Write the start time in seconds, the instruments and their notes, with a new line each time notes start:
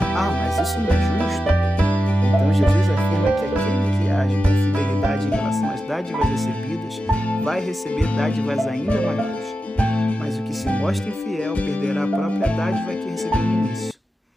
Already playing: fiddle G4, felt piano E5
0.00 upright bass E2, twelve-string acoustic guitar E3 G3 E4 G4 B4, five-string banjo E4
0.29 twelve-string acoustic guitar G3 E4 G4 B4
0.45 twelve-string acoustic guitar E4 G4 B4
0.58 felt piano F5
0.74 twelve-string acoustic guitar E4 G4 B4
0.88 upright bass E2, twelve-string acoustic guitar E3 G3 G4, five-string banjo D4, felt piano B4
0.92 twelve-string acoustic guitar E4 B4
1.18 twelve-string acoustic guitar G3 E4 G4 B4, five-string banjo E4
1.33 twelve-string acoustic guitar E4 G4 B4
1.46 upright bass F2, five-string banjo G4, felt piano D5
1.63 twelve-string acoustic guitar G4 B4
1.67 twelve-string acoustic guitar E4
1.77 upright bass G2, twelve-string acoustic guitar G3 D4 G4 B4, fiddle D4, five-string banjo E4
2.06 twelve-string acoustic guitar G3 D4 G4 B4
2.22 twelve-string acoustic guitar D4 G4 B4
2.33 felt piano E5
2.52 twelve-string acoustic guitar D4 G4 B4
2.62 felt piano D5
2.67 upright bass G2, twelve-string acoustic guitar G3 D4 G4 B4, five-string banjo D4
2.97 twelve-string acoustic guitar G3 D4 G4 B4, five-string banjo E4
3.11 twelve-string acoustic guitar D4 G4 B4
3.23 upright bass D2, five-string banjo G4, felt piano C5
3.41 twelve-string acoustic guitar D4 G4 B4
3.52 upright bass G2, five-string banjo E4, felt piano B4
3.57 twelve-string acoustic guitar G3 D4 G4 B4
3.84 twelve-string acoustic guitar G3 D4 G4 B4
4.01 twelve-string acoustic guitar D4 G4 B4
4.30 twelve-string acoustic guitar G4 B4
4.34 twelve-string acoustic guitar D4
4.44 upright bass G2, twelve-string acoustic guitar G3 D4 G4 B4, five-string banjo D4
4.73 twelve-string acoustic guitar G3 D4 G4 B4, five-string banjo E4
4.88 twelve-string acoustic guitar D4 G4 B4
5.03 upright bass G#2, five-string banjo G4, felt piano F5
5.17 twelve-string acoustic guitar D4 G4 B4
5.32 twelve-string acoustic guitar A2 E3 A3 C4 E4 A4, upright bass A2, felt piano E5
5.61 twelve-string acoustic guitar A3 C4 E4 A4, felt piano G5
5.77 twelve-string acoustic guitar A3 C4 E4 A4
6.05 twelve-string acoustic guitar A3 C4 E4 A4
6.14 felt piano B5
6.21 twelve-string acoustic guitar A2 E3 A3 C4 E4 A4, upright bass A2, felt piano A5
6.51 twelve-string acoustic guitar A3 C4 E4 A4
6.66 twelve-string acoustic guitar A3 C4 E4 A4
6.97 twelve-string acoustic guitar A3 C4 E4 A4
7.09 upright bass A2, twelve-string acoustic guitar A2 F3, felt piano A5
7.13 twelve-string acoustic guitar A3 C4 F4 A4
7.42 twelve-string acoustic guitar A3 C4 F4
7.46 twelve-string acoustic guitar A4
7.58 twelve-string acoustic guitar A3 C4 F4 A4
7.86 twelve-string acoustic guitar A3 C4 F4 A4
8.00 upright bass A2, twelve-string acoustic guitar A2 F3 A3 C4 F4 A4
8.30 twelve-string acoustic guitar A3 C4 F4 A4
8.44 twelve-string acoustic guitar A3 C4 F4 A4
8.58 felt piano E5
8.74 twelve-string acoustic guitar A3 C4 F4 A4
8.88 upright bass A2, twelve-string acoustic guitar A2 E3 A3 C4 E4 A4, felt piano D5
8.95 felt piano C5
9.03 felt piano D5
9.18 twelve-string acoustic guitar A3 C4, felt piano F5
9.22 twelve-string acoustic guitar E4 A4
9.33 twelve-string acoustic guitar A3 C4 E4 A4
9.62 twelve-string acoustic guitar A3 C4 E4 A4
9.78 twelve-string acoustic guitar A2 E3 A3 C4 E4 A4, upright bass A2, felt piano G5
10.08 twelve-string acoustic guitar A3 C4 E4 A4
10.23 twelve-string acoustic guitar A3 C4 E4 A4
10.51 twelve-string acoustic guitar A3 C4 E4 A4
10.66 upright bass G2, twelve-string acoustic guitar G3 D4 G4 B4, felt piano G5
10.96 twelve-string acoustic guitar G3 D4 G4 B4
11.11 twelve-string acoustic guitar D4 G4 B4
11.39 twelve-string acoustic guitar D4 G4 B4
11.55 twelve-string acoustic guitar G3 D4 G4 B4, upright bass G3
11.83 twelve-string acoustic guitar G3 D4 G4 B4
11.99 twelve-string acoustic guitar D4 G4 B4
12.13 felt piano F5
12.28 twelve-string acoustic guitar D4 G4 B4
12.42 twelve-string acoustic guitar A2 E3 A3 C4 E4 A4, upright bass A2, felt piano E5
12.72 twelve-string acoustic guitar A3 C4 E4 A4, felt piano G5
12.88 twelve-string acoustic guitar A3 C4 E4 A4
13.17 twelve-string acoustic guitar A3 C4 E4 A4
13.32 twelve-string acoustic guitar A2 E3 A3 C4 E4 A4, upright bass A2, felt piano A5
13.63 twelve-string acoustic guitar A3 C4 E4 A4
13.78 twelve-string acoustic guitar A3 C4 E4 A4